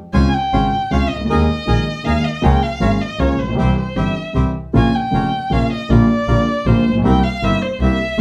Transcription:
0.13 C#2 C#3 G#3 C4 C#4 F4 C5 G#5
0.34 G5
0.52 G#1 G#2 C#3 G#3 C4 C#4 F4 C5
0.90 C#2 C#3 G#3 C4 C#4 F4 C5 F5
1.09 C#2 D#5
1.16 C2
1.21 C#2
1.25 D2 D#5
1.29 D#2 D#3 G#3 A#3 D#4 G#4 A#4
1.66 A#1 A#2 D#3 G#3 A#3 D#4 G#4 A#4
2.04 D#2 D#3 G#3 A#3 D#4 G#4 A#4 F5
2.24 D#5
2.42 C#2 C#3 F3 A#3 C#4 F4 G#4 A#4 G5
2.63 F5
2.80 G#1 G#2 F3 A#3 C#4 F4 G#4 A#4
3.01 D#5
3.19 C#2 C#3 F3 A#3 C#4 F4 G#4 A#4 C#5
3.39 A#1 C5
3.44 A1 A#1
3.52 B1 C2 C3 E3 G3 C4 G4
3.58 C2 C4 E4 G4 C5
3.77 C5
3.95 G1 G2 E3 G3 C4 E4 G4 E5
4.33 C2 C3 E3 G3 C4 E4 G4
4.73 A#1 A#2 C#3 F3 A#3 C#4 F4 G#5
4.95 G5
5.11 F1 F2 C#3 F3 A#3 C#4 F4
5.50 A#1 A#2 C#3 F3 A#3 C#4 F4 F5
5.72 D#5
5.89 A#1 A#2 D3 G3 A#3 F4 D5
6.27 A#1 A#2 D3 G3 A#3 F4
6.65 A#1 A#2 D3 G3 A#3 F4 C5
6.85 A1 A#1
6.95 A#1 B1
7.04 C2 C3 G3 A#3 C4 E4 G5
7.23 F5
7.42 G1 G2 C3 G3 A#3 C4 E4 E5
7.63 C5
7.80 C2 C3 G3 A#3 C4 E4 E5

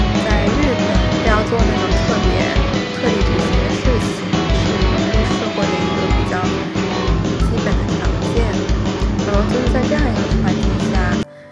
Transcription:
Already playing: F#4 F#5
0.00 C#2 C#3 G#3 C#4
0.15 C#2 E4 E5, snare
0.30 A1 C#3 G#3 C#4, kick, ride
0.46 B1 B2 F#3 B3, snare
0.55 kick
0.62 B1 B2 F#3 B3 D#4 D#5, kick, ride
0.79 F#2, snare
0.89 E4 E5
0.95 B1 B2 F#3 B3 D#4 D#5, kick, ride
1.11 D#2 B2 F#3 B3, snare
1.27 F#2 B2 F#3 B3, kick, snare
1.45 B1
1.59 E2 B2 F#3 B3, kick, snare
1.75 F#2 B2 F#3 B3 F#4 F#5, snare
1.91 E1 E2 B2 E3 E4 E5, kick, crash
2.08 F#4 F#5, snare
2.23 F#1 F#2 C#3 F#3, kick, crash
2.39 E4 E5, muted distorted electric guitar stroke, muted picked electric bass stroke, muted overdriven electric guitar stroke, snare
2.56 E1 E2 B2 E3 C#4 C#5, kick, crash
2.74 B3 B4, snare
2.89 B3 B4, crash
3.04 E2 E3 B3 E4 B4, snare
3.20 E1 E2 B2 E3, kick, crash
3.39 snare
3.53 F#1 F#2 C#3 F#3, kick, crash
3.68 muted distorted electric guitar stroke, muted overdriven electric guitar stroke, muted picked electric bass stroke, snare
3.84 E1 E2 B2 E3, kick, crash
4.02 snare
4.17 crash
4.33 E2 E3 B3 E4 F#4 F#5, snare
4.48 E1 E2 B2 E3 E4 E5, kick, crash
4.62 F#4 F#5, snare
4.81 F#1 F#2 C#3 F#3, kick, crash
4.94 E5
4.98 E4, muted distorted electric guitar stroke, muted overdriven electric guitar stroke, muted picked electric bass stroke, snare
5.07 E5
5.12 E1 E2 B2 E4, kick, crash
5.16 E3
5.25 F#5
5.29 F#4, snare
5.40 E5
5.45 E4, crash
5.56 G#5
5.61 E2 E3 B3 E4 G#4, snare
5.78 E1 E2 B2 E3, snare
5.95 snare
6.10 F#1 F#2 C#3 F#3, kick
6.27 muted overdriven electric guitar stroke, muted distorted electric guitar stroke, muted picked electric bass stroke, snare
6.43 E1 E2 B2 E3, snare
6.75 B1 B2 F#3 B3, snare
6.91 F#4 F#5, snare
7.07 E1 E2 B2 E3, kick, open hi-hat
7.24 E1 E2 B2, snare
7.40 E1 E2 B2, kick, open hi-hat
7.55 E2 B2 E3, snare
7.72 E1 E2 B2, kick, open hi-hat
7.87 E1 E2 B2, snare
8.03 F1 E2 B2 E3, kick, open hi-hat
8.21 E2 B2, snare
8.36 F#1 F#2 C#3 F#3, kick, open hi-hat
8.53 F#1 F#2 C#3, snare
8.69 C#2 F#2 C#3, kick, open hi-hat
8.86 F#1 F#2 C#3 F#3, snare
9.01 C#2 F#2 C#3, kick, open hi-hat
9.19 F#1 F#2 C#3, snare
9.34 C#2 F#2 C#3 F#3, kick, open hi-hat
9.50 D2 D3 A3 D4, snare
9.66 D2 D3 A3 D4, kick, open hi-hat
9.83 D2 D3 A3, snare
9.98 D2 D3 A3, kick, open hi-hat
10.14 D3 A3 D4, snare
10.30 D2 D3 A3, kick, open hi-hat
10.46 D2 D3 A3, snare
10.63 A1 D3 A3 D4, kick, open hi-hat
10.79 D3 A3, snare
10.94 D2 D3 A3 D4, kick, open hi-hat
11.11 D2 D3 A3, snare

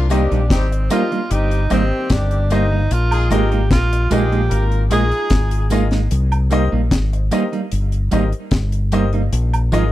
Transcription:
Already playing: C2
0.10 D#3 G3 A#3 C4 D4 D#4 G4 A#4 C5 D#5, closed hi-hat, tambourine
0.31 A#1 G3 A#3 D#4, closed hi-hat
0.49 G#1 G3 C4 D#4 G4, kick, snare, closed hi-hat
0.72 C5 D#5, closed hi-hat
0.90 F3 G3 A#3 D4 D#4 F4 G4 A#4 C5 D#5, closed hi-hat, tambourine
1.11 G3 A#3 D#4, closed hi-hat
1.30 G1 G3 C4 D#4 G4, closed hi-hat
1.51 closed hi-hat
1.70 G#1 D#3 G3 A#3 C4 D#4 G4 A#4 C5 D#5, closed hi-hat, tambourine
2.10 G1 D4, kick, snare, closed hi-hat
2.31 closed hi-hat
2.50 G3 A#3 D#4 G4 A#4 C5 D#5, closed hi-hat, tambourine
2.72 G3 A#3 D#4 C5
2.91 A#1 F4, closed hi-hat
3.11 G#3 D#4 F4 G#4, closed hi-hat, high woodblock
3.30 G#1 G#3 A#3 D#4 F4 G4 G#4 A#4 D#5, closed hi-hat, tambourine
3.52 G#3 A#3 D#4, closed hi-hat
3.71 A#1 A#3 D#4 F4 A#4, kick, snare, closed hi-hat
3.92 A#4 D#5, closed hi-hat
4.10 A#1 G#3 A#3 D#4 F4 G4 G#4 A#4 D#5, closed hi-hat, tambourine
4.32 G#3 A#3 D#4, closed hi-hat
4.50 G#1 A#3 D#4 F4 A#4, closed hi-hat
4.72 closed hi-hat
4.90 A#1 G#3 A#3 D#4 F4 G#4 A#4 D#5, closed hi-hat, tambourine
5.11 closed hi-hat
5.30 G#1, kick, snare, closed hi-hat
5.51 closed hi-hat
5.70 G#3 A#3 D#4 F4 G#4 A#4 D#5, closed hi-hat, tambourine
5.91 G#3 A#3 D#4, snare, closed hi-hat
6.11 C2, closed hi-hat
6.32 closed hi-hat, high woodblock
6.50 G3 A#3 D#4 G4 A#4 C5 D#5, closed hi-hat, tambourine
6.72 A#1 G3 A#3 D#4
6.91 G#1, kick, snare, closed hi-hat
7.13 C5 D#5, closed hi-hat
7.31 G3 A#3 D#4 G4 A#4 C5 D#5, closed hi-hat, tambourine
7.52 G3 A#3 D#4, closed hi-hat
7.72 G1, closed hi-hat
7.92 closed hi-hat
8.11 G#1 G3 A#3 D#4 G4 A#4 C5 D#5, closed hi-hat, tambourine
8.32 closed hi-hat
8.51 G1, kick, snare, closed hi-hat
8.72 closed hi-hat
8.92 G3 A#3 D#4 G4 A#4 C5 D#5, closed hi-hat, tambourine
9.13 G3 A#3 D#4, closed hi-hat
9.33 A#1, closed hi-hat
9.53 closed hi-hat, high woodblock
9.72 G#1 F3 G#3 D#4 F4 G#4 A#4 D#5, closed hi-hat, tambourine

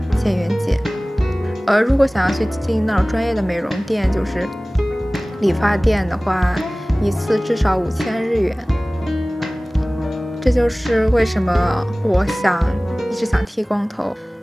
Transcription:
Already playing: D#3 C#4 E4 G4
0.02 closed hi-hat
0.10 G#2 G#3 F#4 A#4, kick, closed hi-hat
0.16 B3
0.36 closed hi-hat
0.49 A#4, closed hi-hat
0.71 kick, closed hi-hat
0.85 G#4, finger snap, snare
1.08 closed hi-hat
1.17 F2 G#3 F#4, kick, closed hi-hat
1.21 A#4 B4
1.40 G#3 F#4, closed hi-hat
1.45 A#4 B4
1.55 closed hi-hat
1.79 closed hi-hat
1.88 kick, closed hi-hat
2.13 D#2, closed hi-hat
2.24 D2 D3 C4 D4, snare
2.29 E4 F#4, finger snap
2.52 closed hi-hat
2.63 E2, closed hi-hat
2.88 closed hi-hat
2.96 C#2 C#3 B3, kick, closed hi-hat
3.00 D#4 F4
3.22 closed hi-hat
3.35 closed hi-hat
3.58 closed hi-hat
3.71 finger snap, snare
3.94 closed hi-hat
4.03 B1 C#3 B3, kick, closed hi-hat
4.07 D#4 F4
4.27 C#3 B3 D#4, closed hi-hat
4.33 F4
4.40 F4, closed hi-hat
4.65 closed hi-hat
4.74 kick, closed hi-hat
4.78 G#4
4.99 A#1, closed hi-hat
5.14 finger snap, snare
5.38 closed hi-hat
5.46 D#2 D#3 C#4, closed hi-hat
5.50 F#3 F4
5.73 closed hi-hat
5.84 kick, closed hi-hat
6.08 closed hi-hat
6.21 F4, closed hi-hat
6.42 kick, closed hi-hat
6.56 F4, finger snap, snare
6.79 closed hi-hat
6.88 F#2 D#3 C#4, kick, closed hi-hat
6.93 F4 F#4
7.12 D#3 C#4, closed hi-hat
7.16 G#4 F5
7.26 G#4, closed hi-hat
7.50 closed hi-hat
7.60 kick, closed hi-hat
7.85 D#2, closed hi-hat
7.99 F#4, finger snap, snare
8.23 closed hi-hat
8.34 C#2, closed hi-hat
8.59 closed hi-hat
8.68 D#2 D#3 C#4 F4, kick, closed hi-hat
8.72 A#4 C#5
8.76 D#4
8.93 closed hi-hat
9.02 F4
9.06 D#4, closed hi-hat
9.29 closed hi-hat
9.42 finger snap, snare
9.65 closed hi-hat
9.74 C#2 D#3 D#4, kick, closed hi-hat
9.79 A#4 D#5
9.98 D#3 D#4, closed hi-hat
10.02 A#4 D5
10.10 D#5, closed hi-hat
10.36 closed hi-hat
10.45 B1, kick, closed hi-hat
10.70 A#1, closed hi-hat
10.85 C#2, finger snap, snare
11.08 kick, closed hi-hat
11.19 D#2 F#4, closed hi-hat
11.45 closed hi-hat
11.54 G#2 G#3 F#4 A#4, kick, closed hi-hat
11.60 B3
11.80 closed hi-hat
11.93 closed hi-hat
12.14 kick, closed hi-hat
12.27 B4, finger snap, snare
12.51 closed hi-hat
12.61 F2 G#3 F#4, kick, closed hi-hat
12.65 A#4 C#5
12.84 F#3 F#4, closed hi-hat
12.90 B3
12.98 A#4, closed hi-hat
13.22 closed hi-hat
13.32 A4, kick, closed hi-hat

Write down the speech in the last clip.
千元剪。而如果想要去进那种专业的美容店，就是理发店的话，一次至少五千日元。这就是为什么我想一直想剃光头，